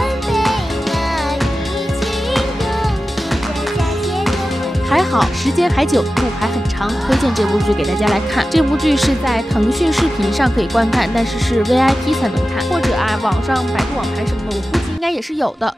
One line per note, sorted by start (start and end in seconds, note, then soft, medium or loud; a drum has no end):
0.00 0.19 C#2 loud
0.00 11.37 F3 medium
0.00 11.37 G#3 medium
0.00 0.67 C#4 medium
0.00 3.76 C#4 medium
0.00 0.67 F4 medium
0.00 0.48 G#4 loud
0.00 0.67 G#4 medium
0.00 3.76 G#4 medium
0.00 0.67 F5 medium
0.10 closed hi-hat soft
0.22 0.43 C#2 medium
0.22 open hi-hat loud
0.22 tambourine medium
0.34 closed hi-hat soft
0.34 tambourine soft
0.46 0.67 C#2 loud
0.46 0.57 C5 loud
0.46 kick loud
0.46 snare loud
0.46 clap loud
0.46 closed hi-hat loud
0.46 tambourine soft
0.58 closed hi-hat soft
0.70 0.80 C#2 medium
0.70 1.86 C#4 medium
0.70 1.86 F4 medium
0.70 1.86 G#4 medium
0.70 3.28 C#5 loud
0.70 1.86 F5 loud
0.70 open hi-hat loud
0.70 tambourine medium
0.82 closed hi-hat soft
0.82 tambourine soft
0.94 1.14 C#2 loud
0.94 kick loud
0.94 closed hi-hat loud
0.94 tambourine soft
1.06 closed hi-hat soft
1.17 1.38 C#2 medium
1.17 open hi-hat loud
1.17 tambourine medium
1.29 closed hi-hat soft
1.29 tambourine soft
1.41 1.52 G#1 medium
1.41 kick loud
1.41 snare loud
1.41 clap loud
1.41 closed hi-hat loud
1.41 tambourine soft
1.53 1.63 C#2 loud
1.53 closed hi-hat soft
1.65 1.75 C#2 loud
1.65 open hi-hat loud
1.65 tambourine medium
1.77 closed hi-hat soft
1.77 tambourine soft
1.89 2.09 C#2 medium
1.89 2.58 C#4 medium
1.89 2.58 F4 medium
1.89 2.58 G#4 medium
1.89 2.58 F5 medium
1.89 kick loud
1.89 closed hi-hat loud
1.89 tambourine soft
2.01 closed hi-hat soft
2.13 2.33 C#2 medium
2.13 open hi-hat loud
2.13 tambourine medium
2.25 closed hi-hat soft
2.25 tambourine soft
2.37 2.57 G#1 loud
2.37 kick loud
2.37 snare loud
2.37 clap loud
2.37 closed hi-hat loud
2.37 tambourine soft
2.49 closed hi-hat soft
2.60 2.81 C#2 loud
2.60 3.77 C#4 loud
2.60 3.77 F4 medium
2.60 3.77 G#4 medium
2.60 3.77 F5 loud
2.60 open hi-hat loud
2.60 tambourine medium
2.72 closed hi-hat soft
2.72 tambourine soft
2.84 3.05 G#1 loud
2.84 kick loud
2.84 closed hi-hat loud
2.84 tambourine soft
2.96 closed hi-hat soft
3.08 3.18 C#2 medium
3.08 open hi-hat loud
3.08 tambourine medium
3.20 closed hi-hat soft
3.20 tambourine soft
3.32 3.42 G#1 loud
3.32 kick loud
3.32 snare loud
3.32 clap loud
3.32 closed hi-hat loud
3.32 tambourine soft
3.44 3.54 C#2 medium
3.44 clap medium
3.44 closed hi-hat soft
3.56 3.66 C#2 medium
3.56 4.29 G#4 loud
3.56 open hi-hat loud
3.56 tambourine medium
3.68 clap loud
3.68 closed hi-hat soft
3.68 tambourine soft
3.79 4.00 F2 loud
3.79 4.48 C4 medium
3.79 7.57 C4 medium
3.79 4.48 F4 medium
3.79 4.48 G#4 medium
3.79 14.98 G#4 medium
3.79 4.48 F5 medium
3.79 kick loud
3.79 closed hi-hat medium
3.79 tambourine soft
3.79 crash medium
3.91 closed hi-hat soft
4.03 4.24 F2 medium
4.03 open hi-hat loud
4.03 tambourine medium
4.15 closed hi-hat soft
4.15 tambourine soft
4.27 4.48 F2 loud
4.27 4.73 C5 loud
4.27 kick loud
4.27 snare loud
4.27 clap loud
4.27 closed hi-hat loud
4.27 tambourine soft
4.39 closed hi-hat soft
4.51 4.61 F2 medium
4.51 5.67 C4 medium
4.51 5.67 F4 medium
4.51 5.67 G#4 medium
4.51 5.67 F5 loud
4.51 open hi-hat loud
4.51 tambourine medium
4.63 closed hi-hat soft
4.63 tambourine soft
4.75 4.95 F2 medium
4.75 5.48 C5 loud
4.75 kick loud
4.75 closed hi-hat loud
4.75 tambourine soft
4.87 closed hi-hat soft
4.98 5.19 F2 medium
4.98 open hi-hat loud
4.98 tambourine medium
5.10 closed hi-hat soft
5.10 tambourine soft
5.22 5.32 F1 medium
5.22 kick loud
5.22 snare loud
5.22 clap loud
5.22 closed hi-hat loud
5.22 tambourine soft
5.34 5.44 F2 loud
5.34 closed hi-hat soft
5.46 5.56 F2 loud
5.46 5.71 A#4 loud
5.46 open hi-hat loud
5.46 tambourine medium
5.58 closed hi-hat soft
5.58 tambourine soft
5.70 5.90 F2 medium
5.70 6.38 C4 medium
5.70 6.38 F4 medium
5.70 7.09 G#4 loud
5.70 6.38 G#4 medium
5.70 6.38 F5 medium
5.70 kick loud
5.70 closed hi-hat medium
5.70 tambourine soft
5.82 closed hi-hat soft
5.94 6.14 F2 medium
5.94 open hi-hat loud
5.94 tambourine medium
6.06 closed hi-hat soft
6.06 tambourine soft
6.17 6.38 F1 medium
6.17 kick loud
6.17 snare loud
6.17 clap loud
6.17 closed hi-hat loud
6.17 tambourine soft
6.29 closed hi-hat soft
6.41 6.62 F2 loud
6.41 7.57 C4 loud
6.41 7.57 F4 medium
6.41 7.57 G#4 medium
6.41 7.57 F5 loud
6.41 open hi-hat loud
6.41 tambourine medium
6.53 closed hi-hat soft
6.53 tambourine soft
6.65 6.86 F1 loud
6.65 kick loud
6.65 closed hi-hat medium
6.65 tambourine soft
6.77 closed hi-hat soft
6.89 7.09 C2 loud
6.89 open hi-hat loud
6.89 tambourine medium
7.01 closed hi-hat soft
7.01 tambourine soft
7.13 7.23 F2 medium
7.13 kick loud
7.13 snare loud
7.13 clap loud
7.13 closed hi-hat medium
7.13 tambourine soft
7.25 7.35 F2 loud
7.25 closed hi-hat soft
7.37 7.57 F2 medium
7.37 8.10 G#4 loud
7.37 open hi-hat loud
7.37 tambourine medium
7.49 closed hi-hat soft
7.49 tambourine soft
7.60 7.81 C#2 loud
7.60 9.49 C#4 medium
7.60 8.29 C#4 medium
7.60 8.29 F4 medium
7.60 8.29 G#4 medium
7.60 8.29 F5 medium
7.60 kick loud
7.60 closed hi-hat medium
7.60 tambourine soft
7.72 closed hi-hat soft
7.84 8.05 C#2 medium
7.84 open hi-hat loud
7.84 tambourine medium
7.96 closed hi-hat soft
7.96 tambourine soft
8.08 8.28 C#2 loud
8.08 8.54 C5 loud
8.08 kick loud
8.08 snare loud
8.08 clap loud
8.08 closed hi-hat medium
8.08 tambourine soft
8.20 closed hi-hat soft
8.32 8.42 C#2 medium
8.32 9.48 C#4 medium
8.32 9.48 F4 medium
8.32 9.48 G#4 medium
8.32 9.48 F5 loud
8.32 open hi-hat loud
8.32 tambourine medium
8.44 closed hi-hat soft
8.44 tambourine soft
8.55 8.76 C#2 loud
8.55 9.29 C5 loud
8.55 kick loud
8.55 closed hi-hat medium
8.55 tambourine soft
8.68 closed hi-hat soft
8.79 9.00 C#2 medium
8.79 open hi-hat loud
8.79 tambourine medium
8.91 closed hi-hat soft
8.91 tambourine soft
9.03 9.13 G#1 medium
9.03 kick loud
9.03 snare loud
9.03 clap loud
9.03 closed hi-hat medium
9.03 tambourine soft
9.15 9.25 C#2 loud
9.15 closed hi-hat soft
9.27 9.37 C#2 loud
9.27 9.51 A#4 loud
9.27 open hi-hat loud
9.27 tambourine medium
9.39 closed hi-hat soft
9.39 tambourine soft
9.51 9.71 C#2 medium
9.51 10.19 C#4 medium
9.51 10.19 F4 medium
9.51 10.90 G#4 loud
9.51 10.19 G#4 medium
9.51 11.39 C5 medium
9.51 10.19 F5 medium
9.51 kick loud
9.51 closed hi-hat medium
9.51 tambourine soft
9.63 closed hi-hat soft
9.75 9.95 C#2 medium
9.75 open hi-hat loud
9.75 tambourine medium
9.87 closed hi-hat soft
9.87 tambourine soft
9.98 10.19 G#1 medium
9.98 kick loud
9.98 snare loud
9.98 clap loud
9.98 closed hi-hat medium
9.98 tambourine soft
10.10 closed hi-hat soft
10.22 10.43 C#2 loud
10.22 11.38 C#4 loud
10.22 11.38 F4 medium
10.22 11.38 G#4 medium
10.22 11.38 F5 loud
10.22 open hi-hat loud
10.22 tambourine medium
10.34 closed hi-hat soft
10.34 tambourine soft
10.46 10.67 G#1 loud
10.46 kick loud
10.46 closed hi-hat medium
10.46 tambourine soft
10.58 closed hi-hat soft
10.70 10.90 C#2 medium
10.70 open hi-hat loud
10.70 tambourine medium
10.82 closed hi-hat soft
10.82 tambourine soft
10.94 11.04 C#2 loud
10.94 kick loud
10.94 snare loud
10.94 clap loud
10.94 closed hi-hat medium
10.94 tambourine soft
11.06 11.16 G#1 medium
11.06 closed hi-hat soft
11.17 11.38 G#1 medium
11.17 11.91 G#4 loud
11.17 open hi-hat loud
11.17 tambourine medium
11.29 closed hi-hat soft
11.29 tambourine soft
11.41 11.62 F2 loud
11.41 14.98 F3 medium
11.41 14.98 G#3 medium
11.41 12.10 C4 medium
11.41 14.98 C4 medium
11.41 12.10 F4 medium
11.41 12.10 G#4 medium
11.41 12.10 F5 medium
11.41 kick loud
11.41 closed hi-hat medium
11.41 tambourine soft
11.53 closed hi-hat soft
11.65 11.86 F2 medium
11.65 open hi-hat loud
11.65 tambourine medium
11.77 closed hi-hat soft
11.77 tambourine soft
11.89 12.09 F2 loud
11.89 12.33 C5 loud
11.89 kick loud
11.89 snare loud
11.89 clap loud
11.89 closed hi-hat medium
11.89 tambourine soft
12.01 closed hi-hat soft
12.13 12.23 F2 medium
12.13 13.29 C4 medium
12.13 13.29 F4 medium
12.13 13.29 G#4 medium
12.13 13.29 F5 loud
12.13 open hi-hat loud
12.13 tambourine medium
12.25 closed hi-hat soft
12.25 tambourine soft
12.37 12.57 F2 medium
12.37 13.10 C5 loud
12.37 kick loud
12.37 closed hi-hat medium
12.37 tambourine soft
12.49 closed hi-hat soft
12.60 12.81 F2 medium
12.60 open hi-hat loud
12.60 tambourine medium
12.72 closed hi-hat soft
12.72 tambourine soft
12.84 12.94 F1 medium
12.84 kick loud
12.84 snare loud
12.84 clap loud
12.84 closed hi-hat medium
12.84 tambourine soft
12.96 13.06 F2 loud
12.96 closed hi-hat soft
13.08 13.18 F2 loud
13.08 13.32 A#4 loud
13.08 open hi-hat loud
13.08 tambourine medium
13.20 closed hi-hat soft
13.20 tambourine soft
13.32 13.52 F2 medium
13.32 14.00 C4 medium
13.32 14.00 F4 medium
13.32 14.71 G#4 loud
13.32 14.00 G#4 medium
13.32 14.00 F5 medium
13.32 kick loud
13.32 closed hi-hat medium
13.32 tambourine soft
13.44 closed hi-hat soft
13.56 13.76 F2 loud
13.56 open hi-hat loud
13.56 tambourine medium
13.68 closed hi-hat soft
13.68 tambourine soft
13.79 14.00 F1 loud
13.79 kick loud
13.79 snare loud
13.79 clap loud
13.79 closed hi-hat loud
13.79 tambourine soft
13.91 closed hi-hat soft
14.03 14.24 F2 loud
14.03 14.98 C4 loud
14.03 14.98 F4 medium
14.03 14.98 G#4 medium
14.03 14.98 F5 loud
14.03 open hi-hat loud
14.03 tambourine medium
14.15 closed hi-hat soft
14.15 tambourine soft
14.27 14.48 F1 loud
14.27 kick loud
14.27 closed hi-hat loud
14.27 tambourine soft
14.39 closed hi-hat soft
14.51 14.71 C2 loud
14.51 open hi-hat loud
14.51 tambourine medium
14.63 closed hi-hat soft
14.63 tambourine soft
14.75 14.85 F2 medium
14.75 kick loud
14.75 snare loud
14.75 clap loud
14.75 closed hi-hat medium
14.75 tambourine soft
14.87 14.97 F2 loud
14.87 closed hi-hat soft